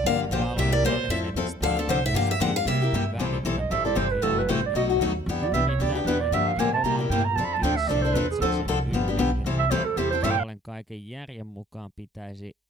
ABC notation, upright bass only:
X:1
M:4/4
L:1/8
Q:"Swing" 1/4=230
K:Cmix
V:1 name="Upright bass" clef=bass
G,,,2 B,,,2 C,,2 D,,2 | F,,2 E,,2 D,,2 C,,2 | G,,2 F,,2 C,2 G,,2 | [K:C] C,,2 B,,,2 A,,,2 G,,,2 |
^F,,,2 A,,,2 B,,,2 ^D,,2 | E,,2 C,,2 D,,2 E,,2 | G,,2 A,,2 C,2 G,,2 | F,,2 D,,2 C,,2 E,,2 |
D,,2 C,,2 G,,,2 B,,,2 | C,,2 D,,2 E,,2 G,,2 |]